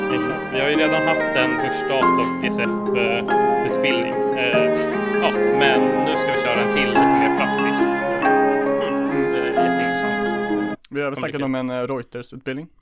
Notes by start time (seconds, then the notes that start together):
Already playing: D#2 G3 G4 G5
0.10 D#4
0.30 G4
0.53 D#5
0.74 D#4 C5
0.96 D#5
1.16 A#4 D#5
1.38 D#4
1.58 G#4 G5
1.81 G4
2.01 F1 F2 F4 C6
2.43 G#3
2.65 F4
2.86 G4 G#4
3.07 F5
3.28 F4 G#4 G#5
3.49 F5
3.70 C4 C5
3.90 F4
4.12 C#4 G#4
4.32 G#4
4.52 D#2 D#4 G#4 D#5
4.94 G#3 G4
5.14 G#4
5.34 F4 G#4 C5
5.54 G#5
5.74 C4 D#4 G#4
5.95 G#5
6.14 G#4 C5
6.34 G#4
6.55 G#3 G4
6.75 C5
6.95 C#2 C#4 F4 G#5
7.38 G#3 G#4
7.58 C#4
7.78 F4
8.01 C#5
8.21 C#4 D#4 G#4 G5
8.44 C#5
8.65 C#4 C#5
8.88 C#4
9.11 F4 G#4
9.34 F4
9.57 F1 F2 F4 G#4 F5
10.03 G#3
10.26 F4
10.49 D#4 G#4
10.71 D#5